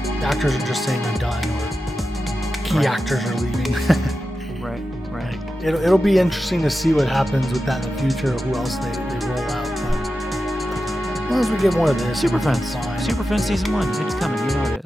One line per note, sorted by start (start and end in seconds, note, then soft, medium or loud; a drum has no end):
0.00 0.53 G#1 medium
0.00 4.20 G#3 medium
0.00 4.21 D#4 medium
0.00 4.22 F#4 medium
0.00 4.21 G#4 medium
0.00 4.22 F#5 medium
0.00 4.21 C#6 medium
0.04 0.20 F#4 medium
0.04 shaker medium
0.20 mid tom medium
0.20 shaker soft
0.32 0.59 D#4 medium
0.32 finger snap medium
0.32 open hi-hat medium
0.32 shaker soft
0.48 open hi-hat soft
0.59 0.75 D#3 medium
0.59 mid tom medium
0.59 darbuka ka soft
0.59 shaker medium
0.76 open hi-hat soft
0.76 darbuka tek medium
0.76 shaker soft
0.87 1.14 G#3 medium
0.87 open hi-hat medium
0.87 shaker soft
1.04 mid tom medium
1.04 open hi-hat soft
1.04 darbuka tek medium
1.15 1.64 C#2 medium
1.15 1.31 F#4 medium
1.15 kick loud
1.15 shaker medium
1.31 open hi-hat soft
1.31 darbuka ka soft
1.31 shaker soft
1.43 1.70 D#4 medium
1.43 finger snap loud
1.43 mid tom medium
1.43 open hi-hat medium
1.43 shaker soft
1.59 open hi-hat soft
1.59 shaker soft
1.71 1.90 G#1 medium
1.71 1.86 D#3 medium
1.71 kick medium
1.71 darbuka tek soft
1.71 shaker medium
1.87 mid tom medium
1.87 open hi-hat soft
1.87 darbuka dum medium
1.87 shaker soft
1.99 2.75 G#1 medium
1.99 2.13 G#3 medium
1.99 kick loud
1.99 open hi-hat medium
1.99 shaker soft
2.15 2.41 F#3 medium
2.15 open hi-hat soft
2.15 darbuka tek soft
2.15 shaker soft
2.27 finger snap soft
2.27 mid tom medium
2.27 shaker medium
2.42 2.54 D#3 medium
2.42 open hi-hat soft
2.42 darbuka tek soft
2.42 shaker soft
2.54 finger snap loud
2.54 open hi-hat medium
2.54 shaker soft
2.70 2.97 G#3 loud
2.70 mid tom medium
2.70 open hi-hat soft
2.82 darbuka ka soft
2.82 darbuka dum medium
2.82 shaker medium
2.98 3.24 A#3 loud
2.98 kick medium
2.98 open hi-hat soft
2.98 darbuka tek medium
2.98 shaker soft
3.10 mid tom medium
3.10 open hi-hat medium
3.10 darbuka dum medium
3.10 shaker soft
3.26 3.37 F#3 medium
3.26 open hi-hat soft
3.26 darbuka ka soft
3.26 shaker soft
3.37 3.52 G#3 medium
3.37 kick loud
3.37 darbuka ka medium
3.37 shaker medium
3.54 3.64 C4 loud
3.54 kick medium
3.54 mid tom medium
3.54 open hi-hat soft
3.54 darbuka dum medium
3.54 shaker soft
3.65 4.14 C#2 loud
3.65 3.81 G#4 loud
3.65 finger snap loud
3.65 open hi-hat medium
3.65 shaker soft
3.81 3.93 C4 medium
3.81 open hi-hat soft
3.81 shaker soft
3.93 4.09 F#3 loud
3.93 mid tom medium
3.93 darbuka ka soft
3.93 shaker medium
4.09 4.20 D#3 medium
4.09 open hi-hat soft
4.09 shaker soft
4.21 13.08 G#1 medium
4.21 14.76 G#3 medium
4.21 4.48 G#3 medium
4.21 13.11 D#4 medium
4.21 13.11 D#5 medium
4.21 open hi-hat medium
4.21 shaker soft
4.37 open hi-hat soft
4.37 shaker soft
4.49 4.64 F#4 medium
4.49 mid tom medium
4.49 shaker medium
4.66 14.76 D#4 medium
4.66 shaker soft
4.76 5.03 D#4 medium
4.76 open hi-hat medium
4.76 shaker soft
4.93 mid tom medium
4.93 open hi-hat soft
5.04 5.20 D#3 medium
5.04 darbuka ka soft
5.04 shaker medium
5.20 open hi-hat soft
5.20 darbuka tek medium
5.20 shaker soft
5.30 5.59 G#3 medium
5.30 8.98 A#4 medium
5.30 mid tom medium
5.30 open hi-hat medium
5.30 shaker soft
5.48 open hi-hat soft
5.48 darbuka tek medium
5.60 5.75 F#4 medium
5.60 shaker medium
5.76 mid tom medium
5.76 open hi-hat soft
5.76 darbuka ka soft
5.76 shaker soft
5.88 6.14 D#4 medium
5.88 open hi-hat medium
5.88 shaker soft
5.92 14.76 C#4 medium
6.04 open hi-hat soft
6.04 shaker soft
6.15 6.31 D#3 medium
6.15 mid tom medium
6.15 darbuka tek soft
6.15 shaker medium
6.31 open hi-hat soft
6.31 darbuka dum medium
6.31 shaker soft
6.43 6.58 G#3 medium
6.43 open hi-hat medium
6.43 shaker soft
6.59 6.86 F#3 medium
6.59 mid tom medium
6.59 open hi-hat soft
6.59 darbuka tek soft
6.59 shaker soft
6.71 shaker medium
6.87 6.98 D#3 medium
6.87 darbuka tek soft
6.87 shaker soft
6.99 mid tom medium
6.99 open hi-hat medium
6.99 shaker soft
7.15 7.41 G#3 loud
7.15 open hi-hat soft
7.26 darbuka ka soft
7.26 darbuka dum medium
7.26 shaker medium
7.43 7.69 A#3 medium
7.43 mid tom medium
7.43 open hi-hat soft
7.43 darbuka tek medium
7.43 shaker soft
7.54 open hi-hat medium
7.54 darbuka dum medium
7.54 shaker soft
7.70 7.97 F#3 medium
7.70 open hi-hat soft
7.70 darbuka ka soft
7.82 mid tom medium
7.82 darbuka ka medium
7.82 shaker medium
7.98 8.09 D#3 medium
7.98 open hi-hat soft
7.98 darbuka dum medium
7.98 shaker soft
8.10 open hi-hat medium
8.10 shaker soft
8.26 8.52 F#4 medium
8.26 mid tom medium
8.26 open hi-hat soft
8.26 darbuka ka soft
8.26 shaker soft
8.38 darbuka ka soft
8.38 shaker medium
8.54 8.64 C4 medium
8.54 open hi-hat soft
8.54 shaker soft
8.65 8.92 G#3 medium
8.65 9.17 C#4 medium
8.65 mid tom medium
8.65 open hi-hat medium
8.65 shaker soft
8.81 14.76 G#4 medium
8.81 open hi-hat soft
8.81 shaker soft
8.93 9.09 F#4 medium
8.93 shaker medium
9.09 mid tom medium
9.09 shaker soft
9.21 9.48 D#4 medium
9.21 9.31 G#4 loud
9.21 open hi-hat medium
9.21 shaker soft
9.29 9.39 F#4 medium
9.37 9.78 G#4 loud
9.37 open hi-hat soft
9.48 9.64 D#3 medium
9.48 mid tom medium
9.48 darbuka ka soft
9.48 shaker medium
9.65 open hi-hat soft
9.65 darbuka tek medium
9.65 shaker soft
9.76 10.03 G#3 medium
9.76 12.54 F#4 medium
9.76 open hi-hat medium
9.76 shaker soft
9.93 mid tom medium
9.93 open hi-hat soft
9.93 darbuka tek medium
10.04 10.20 F#4 medium
10.04 shaker medium
10.20 open hi-hat soft
10.20 darbuka ka soft
10.20 shaker soft
10.32 10.59 D#4 medium
10.32 mid tom medium
10.32 open hi-hat medium
10.32 shaker soft
10.48 open hi-hat soft
10.48 shaker soft
10.60 10.75 D#3 medium
10.60 darbuka tek soft
10.60 shaker medium
10.76 mid tom medium
10.76 open hi-hat soft
10.76 darbuka dum medium
10.76 shaker soft
10.87 11.02 G#3 medium
10.87 open hi-hat medium
10.87 shaker soft
11.04 11.30 F#3 medium
11.04 open hi-hat soft
11.04 darbuka tek soft
11.04 shaker soft
11.15 mid tom medium
11.15 shaker medium
11.31 11.43 D#3 medium
11.31 darbuka tek soft
11.31 shaker soft
11.43 open hi-hat medium
11.43 shaker soft
11.59 11.86 G#3 medium
11.59 mid tom medium
11.59 open hi-hat soft
11.71 darbuka ka soft
11.71 darbuka dum medium
11.71 shaker medium
11.87 12.13 A#3 loud
11.87 open hi-hat soft
11.87 darbuka tek medium
11.87 shaker soft
11.99 mid tom medium
11.99 open hi-hat medium
11.99 darbuka dum medium
11.99 shaker soft
12.15 12.25 F#3 medium
12.15 open hi-hat soft
12.15 darbuka ka soft
12.26 darbuka ka soft
12.26 shaker medium
12.42 12.49 D#4 medium
12.42 mid tom medium
12.42 open hi-hat soft
12.42 darbuka dum medium
12.42 shaker soft
12.54 12.69 C4 medium
12.54 open hi-hat medium
12.54 shaker soft
12.70 12.81 C4 medium
12.70 open hi-hat soft
12.70 darbuka ka soft
12.70 shaker soft
12.82 mid tom medium
12.82 darbuka ka soft
12.82 shaker medium
12.98 13.09 C#4 medium
12.98 open hi-hat soft
12.98 shaker soft
13.10 13.87 G#1 loud
13.10 13.37 G#3 medium
13.10 kick loud
13.10 open hi-hat medium
13.10 shaker soft
13.38 13.53 F#4 medium
13.38 14.76 A#4 medium
13.38 mid tom medium
13.38 darbuka dum medium
13.38 shaker medium
13.54 kick loud
13.54 shaker soft
13.65 13.92 D#4 medium
13.65 14.23 F#4 loud
13.65 finger snap loud
13.65 open hi-hat medium
13.65 shaker soft
13.82 mid tom medium
13.82 open hi-hat soft
13.82 darbuka tek soft
13.82 darbuka dum medium
13.82 shaker soft
13.93 14.09 D#3 medium
13.93 darbuka ka medium
13.93 shaker medium
14.09 kick medium
14.09 open hi-hat soft
14.09 darbuka tek medium
14.09 shaker soft
14.21 14.48 G#3 medium
14.21 14.76 G#4 loud
14.21 mid tom medium
14.21 open hi-hat medium
14.21 shaker soft
14.37 open hi-hat soft
14.37 shaker soft
14.49 14.76 C#2 medium
14.49 14.64 F#4 medium
14.49 darbuka dum medium
14.49 shaker medium
14.65 mid tom medium
14.65 open hi-hat soft
14.65 darbuka ka medium
14.65 shaker soft